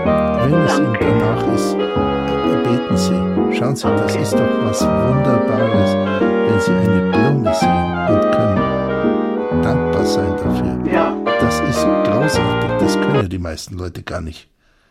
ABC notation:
X:1
M:4/4
L:1/8
Q:"Swing" 1/4=127
K:Eb
V:1 name="Saxophone section"
[B,FGe] [B,FGd] [B,FGc]2 [G,DFB] [F,B,DG]2 [_F,_C_DA]- | [_F,_C_DA]6- [F,CDA] z | [G,CEB]2 [B,EGc]2 [CGBe] [CGBd]2 [B,FG_d]- | [B,FG_d] [=A,_DFc] [G,DFB]4 [_FBd_a] [DAB_f] |
[EAcg] [EAcf] [CGAe]2 [B,EGd] [A,EGB]2 [A,D_G_c]- | [A,D_G_c]4- [A,DGc] z [D^G=B=e] [_B,F=Gd]- | [B,FGd] [B,FGe]2 [A,DFc] [G,DFB] [A,DFc] [G,DFB] [_G,_CEA] |]
V:2 name="Grand piano"
[E,,G,]2 [G,DEF] z B,,,2 [G,DEF] z | [_D,,_D,]2 [_C_D_F] z _G,,2 [A,B,F_G] z | A,,2 [A,B,CG] z [E,,G,]2 [A,B,CG] z | [G,,G,]2 [G,B,F] z _G,,2 [A,B,_F_G] z |
[F,,F,]2 [A,B,EFG] z C,,2 [A,B,EFG] z | =E,,2 [^G,D=E^F] z [=B,,,=B,,]2 [G,DEF] z | E,,2 [G,DEF] z B,,,2 [G,DEF] z |]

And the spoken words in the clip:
Wenn es Ihnen Danke. danach ist, äh, beten Sie. Schauen Sie, das Danke. ist doch was Wunderbares, wenn Sie eine Blume sehen und können dankbar sein dafür. ja, Das ist großartig. Das können die meisten Leute gar nicht.